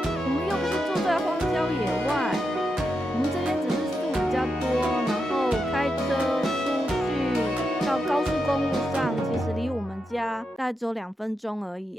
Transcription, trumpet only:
0, 0, Header, 1, 2, 480
1, 0, Start_track
1, 0, Tempo, 457317
1, 47, Time_signature, 3, 2, 24, 8
1, 11087, End_track
2, 0, Start_track
2, 0, Title_t, "Trumpet"
2, 0, Program_c, 0, 56
2, 56, Note_on_c, 0, 76, 114
2, 174, Note_on_c, 0, 73, 100
2, 190, Note_off_c, 0, 76, 0
2, 533, Note_on_c, 0, 71, 99
2, 548, Note_off_c, 0, 73, 0
2, 649, Note_off_c, 0, 71, 0
2, 663, Note_on_c, 0, 71, 107
2, 1015, Note_on_c, 0, 68, 102
2, 1031, Note_off_c, 0, 71, 0
2, 1369, Note_off_c, 0, 68, 0
2, 1484, Note_on_c, 0, 71, 91
2, 1595, Note_off_c, 0, 71, 0
2, 1607, Note_on_c, 0, 71, 91
2, 1973, Note_on_c, 0, 70, 82
2, 1988, Note_off_c, 0, 71, 0
2, 2087, Note_off_c, 0, 70, 0
2, 2095, Note_on_c, 0, 71, 97
2, 2451, Note_on_c, 0, 75, 111
2, 2467, Note_off_c, 0, 71, 0
2, 2686, Note_off_c, 0, 75, 0
2, 2692, Note_on_c, 0, 75, 107
2, 2910, Note_off_c, 0, 75, 0
2, 2927, Note_on_c, 0, 73, 88
2, 3369, Note_off_c, 0, 73, 0
2, 4375, Note_on_c, 0, 70, 92
2, 4497, Note_on_c, 0, 68, 91
2, 4513, Note_off_c, 0, 70, 0
2, 4849, Note_on_c, 0, 70, 90
2, 4865, Note_off_c, 0, 68, 0
2, 4960, Note_on_c, 0, 73, 104
2, 4975, Note_off_c, 0, 70, 0
2, 5329, Note_on_c, 0, 75, 111
2, 5345, Note_off_c, 0, 73, 0
2, 5452, Note_on_c, 0, 76, 103
2, 5467, Note_off_c, 0, 75, 0
2, 5800, Note_off_c, 0, 76, 0
2, 5807, Note_on_c, 0, 78, 112
2, 5919, Note_on_c, 0, 76, 111
2, 5934, Note_off_c, 0, 78, 0
2, 6277, Note_off_c, 0, 76, 0
2, 6287, Note_on_c, 0, 75, 92
2, 6391, Note_off_c, 0, 75, 0
2, 6397, Note_on_c, 0, 75, 102
2, 6731, Note_off_c, 0, 75, 0
2, 6765, Note_on_c, 0, 76, 127
2, 7095, Note_off_c, 0, 76, 0
2, 7236, Note_on_c, 0, 70, 105
2, 7361, Note_on_c, 0, 68, 91
2, 7376, Note_off_c, 0, 70, 0
2, 7716, Note_on_c, 0, 70, 90
2, 7731, Note_off_c, 0, 68, 0
2, 7836, Note_on_c, 0, 73, 99
2, 7852, Note_off_c, 0, 70, 0
2, 8186, Note_on_c, 0, 75, 116
2, 8201, Note_off_c, 0, 73, 0
2, 8415, Note_off_c, 0, 75, 0
2, 8422, Note_on_c, 0, 75, 112
2, 9591, Note_off_c, 0, 75, 0
2, 10121, Note_on_c, 0, 68, 68
2, 10355, Note_on_c, 0, 66, 65
2, 10371, Note_off_c, 0, 68, 0
2, 10588, Note_off_c, 0, 66, 0
2, 10595, Note_on_c, 0, 70, 63
2, 10839, Note_on_c, 0, 73, 64
2, 10855, Note_off_c, 0, 70, 0
2, 11073, Note_off_c, 0, 73, 0
2, 11087, End_track
0, 0, End_of_file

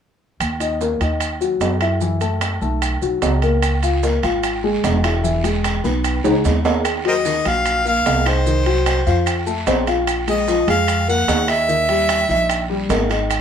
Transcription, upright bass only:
0, 0, Header, 1, 2, 480
1, 0, Start_track
1, 0, Key_signature, -6, "minor"
1, 0, Tempo, 402955
1, 482, Time_signature, 4, 2, 24, 8
1, 15966, End_track
2, 0, Start_track
2, 0, Title_t, "Upright bass"
2, 0, Program_c, 0, 32
2, 478, Note_on_c, 0, 39, 81
2, 1152, Note_off_c, 0, 39, 0
2, 1194, Note_on_c, 0, 39, 76
2, 1869, Note_off_c, 0, 39, 0
2, 1913, Note_on_c, 0, 42, 83
2, 3044, Note_off_c, 0, 42, 0
2, 3118, Note_on_c, 0, 35, 81
2, 3566, Note_off_c, 0, 35, 0
2, 3599, Note_on_c, 0, 35, 60
2, 3823, Note_off_c, 0, 35, 0
2, 3841, Note_on_c, 0, 37, 80
2, 4969, Note_off_c, 0, 37, 0
2, 5044, Note_on_c, 0, 32, 77
2, 5715, Note_off_c, 0, 32, 0
2, 5763, Note_on_c, 0, 28, 86
2, 6891, Note_off_c, 0, 28, 0
2, 6961, Note_on_c, 0, 35, 83
2, 7408, Note_off_c, 0, 35, 0
2, 7444, Note_on_c, 0, 37, 65
2, 7666, Note_off_c, 0, 37, 0
2, 7682, Note_on_c, 0, 39, 81
2, 8811, Note_off_c, 0, 39, 0
2, 8886, Note_on_c, 0, 34, 80
2, 9557, Note_off_c, 0, 34, 0
2, 9602, Note_on_c, 0, 36, 84
2, 10731, Note_off_c, 0, 36, 0
2, 10798, Note_on_c, 0, 41, 85
2, 11473, Note_off_c, 0, 41, 0
2, 11518, Note_on_c, 0, 34, 83
2, 12649, Note_off_c, 0, 34, 0
2, 12713, Note_on_c, 0, 41, 84
2, 13390, Note_off_c, 0, 41, 0
2, 13437, Note_on_c, 0, 39, 88
2, 14568, Note_off_c, 0, 39, 0
2, 14638, Note_on_c, 0, 34, 84
2, 15311, Note_off_c, 0, 34, 0
2, 15358, Note_on_c, 0, 32, 89
2, 15966, Note_off_c, 0, 32, 0
2, 15966, End_track
0, 0, End_of_file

